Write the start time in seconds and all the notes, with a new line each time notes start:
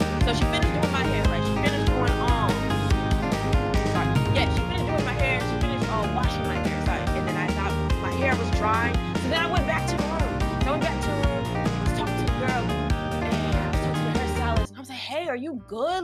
Already playing: A#3
0.00 D#2 D#4 G4, snare, closed hi-hat, tambourine
0.10 A#3 D#4 G4
0.21 D2 D4 F4, kick, closed hi-hat
0.41 D#2 D#4 G4, kick, closed hi-hat, tambourine
0.62 D#2 F3 A#3 D#4 F4 G4 G#4, kick, closed hi-hat, tambourine
0.82 F2 F3 A#3 D#4 G4 A#4, snare, closed hi-hat, tambourine
1.02 G#1 G#3 C4 D#4 G#4 A#4, open hi-hat, tambourine
1.24 G#2 D#3 G#3 C4 D#4 G#4 C5, kick, closed hi-hat, tambourine
1.45 G#1, closed hi-hat, tambourine
1.55 G#3 C4 D#4 G4 G#4
1.65 G#1 D#4 G#4, snare, closed hi-hat, tambourine
1.75 G#3 C4 D#4 G#4
1.86 G#1 D4 F4, kick, closed hi-hat
2.07 G#1 D#4 G4, kick, closed hi-hat, tambourine
2.27 G#1 G#3 C4 D#4 F4 G#4, kick, closed hi-hat, tambourine
2.48 G#1 G#3 C4 D#4 G#4 A#4, snare, closed hi-hat, tambourine
2.69 G1 G#3 C4 D#4 F4 G#4, open hi-hat, tambourine
2.90 G#1 G#2 D#3 G#3 C4 D#4 G4 G#4, kick, closed hi-hat, tambourine
3.11 G#1, kick, closed hi-hat, tambourine
3.21 G#3 C4 D4 D#4 F4 G#4
3.32 G#1 D#4 G4, snare, closed hi-hat, tambourine
3.42 G#3 C4 D#4 G#4
3.53 G1 D4 F4, kick, closed hi-hat, tambourine
3.74 G#1 D#4 G4, kick, snare
3.85 snare
3.94 G#1 G#3 C4 D#4 F4 G#4, high tom, tambourine
4.05 high tom
4.15 A#1 G#3 C4 D#4 G#4 A#4, mid tom, tambourine
4.26 mid tom
4.36 G#1 G#3 C4 D#4 G4 G#4 A#4, floor tom, tambourine
4.46 floor tom
4.57 A#1 F3 A#3 D4 F4 G#4 A#4, kick, closed hi-hat
4.78 A#1, closed hi-hat
4.89 D#4 G4
4.98 A#1 A#2 D3 F3 A#3 D4 F4 G#4, snare, closed hi-hat
5.19 A#1 D4 F4, kick, closed hi-hat
5.29 F3 A#3 D4 G#4
5.40 A#1 D4 G4, closed hi-hat
5.50 A#2 D3 F3 A#3 D4 G#4
5.61 A#2 F4 G#4, kick, closed hi-hat
5.82 A#1 F4 A#4, snare, closed hi-hat
5.92 F3 A#3 D4 G#4
6.02 D2 F4 G#4, closed hi-hat
6.22 D#2 G3 A#3 D4 D#4 G4, kick, closed hi-hat
6.44 D#2, closed hi-hat
6.55 D4 F4
6.64 D#2 D#3 G3 A#3 D4 D#4 G4, snare, closed hi-hat
6.86 D#2 D4 F4, kick, closed hi-hat
6.95 A#3 D4 G4
7.07 D#2 D#4 G4, kick, closed hi-hat
7.15 D#3 G3 A#3 D4 G4
7.27 D#3 F4 G#4, closed hi-hat
7.48 D#2 G4 A#4, snare, closed hi-hat
7.57 A#3 D4 G4
7.69 D#2 G4 A#4, closed hi-hat
7.89 F2 F3 C4 D#4 G#4 C5, kick, closed hi-hat
8.11 F2, closed hi-hat
8.22 D#4 G4
8.31 F2 F3 C4 D#4 F4 G#4, snare, closed hi-hat
8.53 F2 D4 F4, kick, closed hi-hat
8.62 C4 D#4 G#4
8.73 F2 D#4 G4, closed hi-hat
8.83 F3 C4 D#4 G#4
8.94 F3 F4 G#4, kick, closed hi-hat
9.15 F2 F4 A#4, snare, closed hi-hat
9.25 C4 D#4 G#4
9.36 A#1 F4 G#4, closed hi-hat
9.56 C2 G3 A#3 D#4 G4, kick, closed hi-hat
9.77 C2, closed hi-hat
9.88 D4 F4
9.97 C2 C3 G3 A#3 D#4 G4, snare, closed hi-hat
10.20 C2 D4 F4, kick, closed hi-hat
10.29 A#3 D#4 G4
10.40 C2 D#4 G4, kick, closed hi-hat
10.50 C3 G3 A#3 D#4 G4
10.61 C3 F4 G#4, kick, closed hi-hat
10.81 C2 G4 A#4, snare, closed hi-hat
10.92 A#3 D#4 G4
11.03 G#1 G4 A#4, open hi-hat
11.23 A#1 F3 A#3 D4 F4 G#4 A#4, kick, closed hi-hat
11.45 A#1, closed hi-hat
11.55 D#4 G4
11.64 A#1 A#2 D3 F3 A#3 D4 F4 G#4, snare, closed hi-hat
11.86 A#1 D4 F4, kick, closed hi-hat
11.96 F3 A#3 D4 G#4
12.07 A#1 D4 G4, closed hi-hat
12.17 A#2 D3 F3 A#3 D4 G#4
12.27 A#2 F4 G#4, kick, closed hi-hat
12.48 A#1 F4 A#4, snare, closed hi-hat
12.58 F3 A#3 D4 G#4
12.69 D2 F4 G#4, closed hi-hat
12.90 D#2 G3 A#3 D4 D#4 G4, kick, closed hi-hat
13.11 D#2, closed hi-hat
13.22 D4 F4
13.31 D#2 D#3 G3 A#3 D4 D#4 G4, snare, closed hi-hat
13.52 D#2 D4 F4, kick, closed hi-hat
13.61 A#3 D4 G4
13.73 D#2 D#4 G4, kick, closed hi-hat
13.82 D#3 G3 A#3 D4 G4
13.94 D#3 F4 G#4, closed hi-hat
14.14 D#2 G4 A#4, snare, closed hi-hat
14.24 A#3 D4 G4
14.35 D#2 G4 A#4, closed hi-hat
14.55 F2 F3 C4 D#4 G#4 C5, kick, closed hi-hat